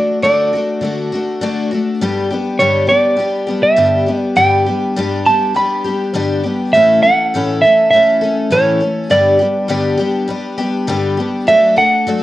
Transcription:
0.00 0.23 A3 soft
0.00 0.23 D4 medium
0.00 0.22 F#4 medium
0.00 0.18 D5 loud
0.22 0.52 D3 medium
0.22 0.52 A3 medium
0.22 0.53 D4 medium
0.22 0.52 F#4 medium
0.22 1.66 D5 medium
0.53 0.81 A3 soft
0.53 0.82 D4 medium
0.53 0.82 F#4 medium
0.81 1.11 D3 medium
0.81 1.11 A3 medium
0.81 1.12 D4 medium
0.81 1.11 F#4 medium
1.12 1.41 A3 medium
1.12 1.42 D4 medium
1.12 1.41 F#4 medium
1.41 1.70 D3 medium
1.41 1.71 A3 medium
1.41 1.71 D4 loud
1.41 1.70 F#4 medium
1.71 2.02 A3 soft
1.71 2.01 D4 soft
1.71 2.00 F#4 medium
2.01 2.30 G2 medium
2.01 2.30 D3 medium
2.01 2.30 G3 medium
2.01 2.30 B3 medium
2.01 2.30 D4 medium
2.01 2.29 G4 medium
2.31 2.59 G3 soft
2.31 2.59 B3 medium
2.31 2.60 D4 medium
2.31 2.59 G4 medium
2.59 2.88 G2 medium
2.59 2.89 D3 medium
2.59 2.89 G3 medium
2.59 2.89 B3 medium
2.59 2.88 D4 medium
2.59 2.86 G4 medium
2.59 2.86 C#5 medium
2.87 3.15 G3 soft
2.87 3.17 B3 soft
2.87 3.18 D4 medium
2.87 3.17 G4 medium
2.87 3.62 D5 medium
3.17 3.46 G3 medium
3.17 3.47 B3 medium
3.17 3.47 D4 medium
3.17 3.45 G4 medium
3.47 3.75 G3 medium
3.47 3.76 B3 medium
3.47 3.77 D4 medium
3.47 3.76 G4 medium
3.63 4.19 E5 medium
3.76 4.06 G2 medium
3.76 4.06 D3 medium
3.76 4.06 G3 medium
3.76 4.06 B3 medium
3.76 4.07 D4 medium
3.76 4.05 G4 medium
4.06 4.35 G3 soft
4.06 4.36 B3 soft
4.06 4.36 D4 medium
4.06 4.36 G4 soft
4.19 4.36 D5 medium
4.35 4.65 G2 medium
4.35 4.65 D3 medium
4.35 4.66 G3 medium
4.35 4.66 B3 medium
4.35 4.66 D4 medium
4.35 4.65 G4 medium
4.35 5.21 G5 loud
4.66 4.96 G3 soft
4.66 4.96 B3 soft
4.66 4.96 D4 medium
4.66 4.95 G4 medium
4.96 5.25 G2 medium
4.96 5.25 D3 medium
4.96 5.25 G3 medium
4.96 5.26 B3 medium
4.96 5.25 D4 medium
4.96 5.24 G4 medium
5.26 5.53 G3 soft
5.26 5.54 B3 soft
5.26 5.55 D4 medium
5.26 5.55 G4 medium
5.26 5.56 A5 loud
5.54 5.84 G3 medium
5.54 5.84 B3 medium
5.54 5.84 D4 medium
5.54 5.83 G4 medium
5.54 6.40 B5 medium
5.84 6.14 B3 soft
5.84 6.14 D4 medium
5.84 6.13 G4 medium
5.88 6.13 G3 soft
6.13 6.43 G2 medium
6.13 6.43 D3 medium
6.13 6.43 G3 medium
6.13 6.44 B3 medium
6.13 6.43 D4 medium
6.13 6.42 G4 medium
6.43 6.74 G3 soft
6.43 6.74 B3 medium
6.43 6.73 D4 soft
6.43 6.73 G4 medium
6.73 7.03 A2 medium
6.73 7.03 E3 medium
6.73 7.03 A3 medium
6.73 7.03 C#4 medium
6.73 7.02 A4 medium
6.73 7.02 E5 loud
7.03 7.34 A3 soft
7.03 7.33 C#4 soft
7.03 7.32 A4 soft
7.03 7.61 F#5 loud
7.34 7.62 A2 medium
7.34 7.63 E3 medium
7.34 7.63 A3 medium
7.34 7.63 C#4 medium
7.34 7.62 A4 medium
7.62 7.93 C#4 medium
7.62 7.92 A4 medium
7.62 7.89 E5 loud
7.67 7.93 A3 soft
7.91 8.22 E3 medium
7.91 8.22 A3 medium
7.91 8.52 E5 medium
7.95 8.22 C#4 medium
7.95 8.20 A4 medium
8.21 8.50 A3 soft
8.21 8.52 C#4 medium
8.21 8.51 A4 medium
8.50 8.80 A2 medium
8.50 8.81 E3 medium
8.50 8.81 A3 medium
8.50 8.81 C#4 medium
8.50 8.79 A4 medium
8.50 9.11 C#5 medium
8.80 9.11 A3 soft
8.80 9.11 C#4 soft
8.80 9.10 A4 soft
9.10 9.39 G2 medium
9.10 9.40 D3 medium
9.10 9.40 G3 medium
9.10 9.40 B3 medium
9.10 9.40 D4 medium
9.10 9.38 G4 medium
9.10 10.25 D5 loud
9.39 9.68 G3 soft
9.39 9.68 B3 medium
9.39 9.69 D4 medium
9.39 9.68 G4 medium
9.68 9.98 G2 medium
9.68 9.99 D3 medium
9.68 9.99 G3 medium
9.68 9.99 B3 medium
9.68 9.98 D4 medium
9.68 9.96 G4 medium
9.97 10.26 G3 medium
9.97 10.27 B3 medium
9.97 10.29 D4 medium
9.97 10.28 G4 medium
10.28 10.58 G3 medium
10.28 10.58 B3 medium
10.28 10.57 D4 medium
10.28 10.56 G4 medium
10.58 10.87 G3 soft
10.58 10.88 B3 medium
10.58 10.88 D4 medium
10.58 10.88 G4 medium
10.87 11.18 G2 medium
10.87 11.18 D3 medium
10.87 11.18 G3 loud
10.87 11.19 B3 medium
10.87 11.18 D4 medium
10.87 11.16 G4 medium
11.17 11.46 G3 soft
11.17 11.48 B3 medium
11.17 11.47 D4 soft
11.17 11.47 G4 medium
11.47 11.77 F#3 medium
11.47 11.78 A3 medium
11.47 11.77 D4 medium
11.47 11.75 A4 medium
11.47 11.77 E5 loud
11.76 12.06 A3 soft
11.76 12.07 D4 medium
11.76 12.07 A4 medium
11.76 12.23 F#5 loud
12.07 12.23 F#3 medium
12.07 12.23 A3 medium
12.07 12.23 D4 medium
12.07 12.23 A4 medium

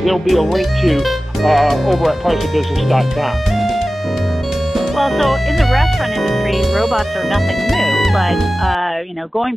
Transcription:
0.00 0.28 D#2 medium
0.00 0.14 D#3 medium
0.00 0.14 G#3 medium
0.00 0.14 C#4 medium
0.00 0.15 G4 soft
0.00 0.15 A#4 medium
0.29 0.63 C#2 medium
0.29 0.49 D#3 medium
0.29 0.49 G#3 medium
0.29 0.49 C#4 medium
0.29 0.50 G4 medium
0.29 0.50 A#4 medium
0.29 hi-hat pedal medium
0.29 ride medium
0.51 0.70 D5 medium
0.51 ride soft
0.64 0.98 C2 medium
0.64 ride medium
0.68 0.89 D#5 medium
0.86 1.00 C#5 medium
0.86 snare soft
0.99 1.33 A#1 medium
0.99 ride medium
1.05 1.16 C5 medium
1.34 1.69 G#1 medium
1.34 1.55 D#3 medium
1.34 1.55 G#3 medium
1.34 1.55 C#4 medium
1.34 1.55 G4 medium
1.34 1.55 A#4 medium
1.34 hi-hat pedal medium
1.34 ride medium
1.39 1.75 D#5 medium
1.57 ride soft
1.70 2.04 C2 medium
1.70 1.90 G3 medium
1.70 1.90 C4 medium
1.70 1.90 F4 medium
1.70 1.91 A#4 medium
1.70 1.91 C#5 medium
1.70 hi-hat pedal medium
1.70 ride medium
1.74 2.32 C5 medium
1.92 ride soft
2.05 2.17 D#2 medium
2.05 ride medium
2.17 2.28 A#1 soft
2.27 2.40 G#1 medium
2.27 2.39 G#3 medium
2.27 2.39 C#4 medium
2.27 2.39 G4 medium
2.27 2.81 A#4 medium
2.27 2.39 C5 medium
2.27 2.40 D#5 medium
2.27 snare soft
2.40 2.75 F2 medium
2.40 hi-hat pedal medium
2.40 ride medium
2.63 ride medium
2.75 3.10 C3 medium
2.75 2.96 D#3 medium
2.75 2.96 G#3 soft
2.75 2.96 C#4 soft
2.75 2.96 G4 medium
2.75 2.96 A#4 medium
2.75 ride medium
2.80 3.18 C5 medium
2.88 snare soft
2.99 snare soft
3.11 3.45 A#2 medium
3.11 ride medium
3.16 3.51 D#5 medium
3.33 kick medium
3.46 3.67 G#2 loud
3.46 hi-hat pedal medium
3.46 ride medium
3.50 3.88 F5 medium
3.58 snare soft
3.68 muted upright bass stroke soft
3.68 snare soft
3.68 ride soft
3.81 4.15 G2 medium
3.81 ride medium
3.87 4.42 D#5 medium
4.04 4.50 C#3 medium
4.04 4.50 F#3 medium
4.04 4.50 B3 medium
4.04 4.50 E4 medium
4.04 4.50 A#4 medium
4.16 4.28 F#2 medium
4.16 ride medium
4.28 4.40 E2 medium
4.40 4.51 C#2 medium
4.40 4.94 C#5 medium
4.52 4.73 D#2 medium
4.52 hi-hat pedal medium
4.52 ride medium
4.75 4.86 F#3 medium
4.75 4.86 B3 medium
4.75 4.86 E4 medium
4.75 4.87 A#4 medium
4.75 4.87 D#5 medium
4.75 muted upright bass stroke soft
4.75 snare medium
4.75 ride medium
4.87 5.21 C#2 medium
4.87 ride medium
4.92 5.28 D#5 medium
5.10 5.21 D#3 medium
5.10 5.21 G#3 medium
5.10 5.22 C#4 medium
5.10 5.22 F#4 medium
5.10 5.22 B4 medium
5.22 5.56 B1 medium
5.22 ride medium
5.27 5.64 E5 medium
5.57 5.91 G#1 medium
5.57 snare soft
5.57 ride medium
5.62 5.99 F#5 loud
5.80 kick medium
5.92 6.13 A#1 medium
5.92 hi-hat pedal soft
5.92 ride medium
5.97 6.52 D#5 medium
6.15 6.61 D#3 medium
6.15 6.61 G#3 medium
6.15 6.61 C#4 medium
6.15 6.61 F#4 medium
6.15 6.62 B4 medium
6.15 muted upright bass stroke soft
6.15 ride soft
6.27 6.62 B1 medium
6.27 ride medium
6.53 7.05 C#5 medium
6.62 6.97 D#2 medium
6.62 hi-hat pedal medium
6.62 ride medium
6.98 7.33 E2 medium
6.98 ride medium
7.04 7.40 D#5 medium
7.22 7.67 C#3 medium
7.22 7.67 F#3 medium
7.22 7.67 B3 medium
7.22 7.67 E4 medium
7.22 7.68 A#4 medium
7.34 7.55 F#2 medium
7.34 ride medium
7.39 7.76 E5 loud
7.46 snare soft
7.56 muted upright bass stroke soft
7.56 snare soft
7.69 8.03 G#2 loud
7.69 hi-hat pedal medium
7.69 ride medium
7.74 8.10 B5 loud
7.92 8.03 D#3 medium
7.92 8.03 G#3 medium
7.92 8.04 C#4 medium
7.92 8.04 F#4 medium
7.92 8.04 B4 medium
8.04 8.38 F#2 medium
8.04 ride medium
8.09 8.67 G#5 medium
8.28 8.39 F3 medium
8.28 8.39 A#3 medium
8.28 8.39 D#4 medium
8.28 8.40 G#4 medium
8.28 8.40 A#4 medium
8.39 8.74 F2 medium
8.39 snare soft
8.39 ride medium
8.63 8.75 G5 medium
8.63 kick medium

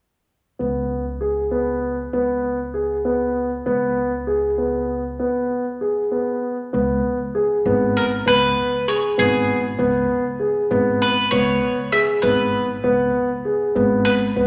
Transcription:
0.59 2.11 C#2 soft
0.59 1.03 B3 soft
1.21 1.43 G#4 soft
1.51 1.95 B3 medium
2.13 3.64 C#2 medium
2.13 2.57 B3 medium
2.74 2.96 G#4 soft
3.05 3.49 B3 medium
3.66 5.17 C#2 medium
3.66 4.10 B3 medium
4.27 4.49 G#4 medium
4.58 5.02 B3 medium
5.19 5.63 B3 medium
5.81 6.03 G#4 soft
6.11 6.55 B3 medium
6.73 7.00 C#2 medium
6.73 7.17 B3 medium
7.35 7.57 G#4 medium
7.65 8.18 G#1 medium
7.65 8.09 B3 medium
7.97 8.05 A#4 medium
8.26 8.53 C#2 medium
8.26 8.70 B3 medium
8.26 8.88 B4 medium
8.88 9.09 G#4 medium
8.88 8.96 C#5 medium
9.18 9.71 G#1 medium
9.18 9.62 B3 medium
9.18 9.61 G#4 medium
9.79 10.05 C#2 medium
9.79 10.22 B3 medium
10.40 10.62 G#4 soft
10.71 11.23 G#1 medium
10.71 11.14 B3 medium
11.02 11.31 B4 medium
11.31 11.58 C#2 medium
11.31 11.76 B3 medium
11.31 11.89 C#5 medium
11.92 12.14 G#4 soft
11.92 12.01 E5 medium
12.22 12.76 G#1 medium
12.22 12.67 B3 medium
12.22 12.65 B4 medium
12.84 13.10 C#2 medium
12.84 13.28 B3 medium
13.45 13.67 G#4 soft
13.75 14.28 G#1 medium
13.75 14.19 B3 medium
14.05 14.14 B4 medium
14.36 14.47 C#2 medium
14.36 14.47 B3 medium

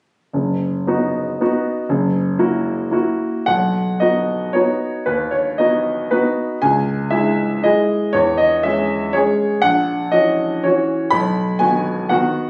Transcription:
0.33 0.86 F#1 soft
0.87 1.36 B3 soft
0.87 1.37 D#4 soft
0.87 1.37 F#4 soft
1.41 1.85 B3 soft
1.41 1.85 D#4 soft
1.41 1.86 F#4 soft
1.89 2.38 F#1 soft
2.39 2.89 A#3 soft
2.39 2.89 E4 soft
2.39 2.90 F#4 soft
2.91 3.44 A#3 soft
2.91 3.44 E4 soft
2.91 3.45 F#4 soft
3.46 4.01 B1 soft
3.46 4.02 F#5 medium
4.00 4.52 B3 soft
4.00 4.52 D#4 soft
4.00 4.52 F#4 soft
4.00 4.55 D#5 medium
4.53 5.03 B3 soft
4.53 5.03 D#4 soft
4.53 5.03 F#4 soft
4.53 5.06 C#5 medium
5.06 5.57 D#2 soft
5.06 5.32 B4 medium
5.31 5.58 C#5 soft
5.58 6.09 B3 soft
5.58 6.09 D#4 soft
5.58 6.09 F#4 soft
5.58 6.12 D#5 medium
6.11 6.57 B3 soft
6.11 6.58 D#4 soft
6.11 6.58 F#4 soft
6.11 6.61 B4 medium
6.62 7.11 C#2 soft
6.62 7.12 G#5 medium
7.11 7.61 G#3 soft
7.11 7.61 E4 soft
7.11 7.61 G#4 soft
7.11 7.64 E5 medium
7.64 8.11 G#3 soft
7.64 8.11 E4 soft
7.64 8.11 G#4 soft
7.64 8.14 D#5 medium
8.13 8.63 E2 medium
8.13 8.38 C#5 medium
8.38 8.64 D#5 medium
8.63 9.11 G#3 soft
8.63 9.11 C#4 soft
8.63 9.12 G#4 soft
8.63 9.15 E5 medium
9.13 9.58 G#3 soft
9.13 9.59 C#4 soft
9.13 9.59 G#4 soft
9.13 9.62 C#5 medium
9.62 10.11 A#1 medium
9.62 10.12 F#5 medium
10.12 10.60 E3 soft
10.12 10.60 C#4 soft
10.12 10.61 F#4 soft
10.12 10.64 D#5 medium
10.64 11.08 E3 soft
10.64 11.09 C#4 soft
10.64 11.09 F#4 soft
10.64 11.12 C#5 medium
11.10 11.59 B1 medium
11.10 11.60 B5 medium
11.59 12.07 D#3 soft
11.59 12.07 B3 soft
11.59 12.07 F#4 soft
11.59 12.10 G#5 medium
12.09 12.50 D#3 soft
12.09 12.50 B3 soft
12.09 12.50 F#4 soft
12.09 12.50 F#5 medium

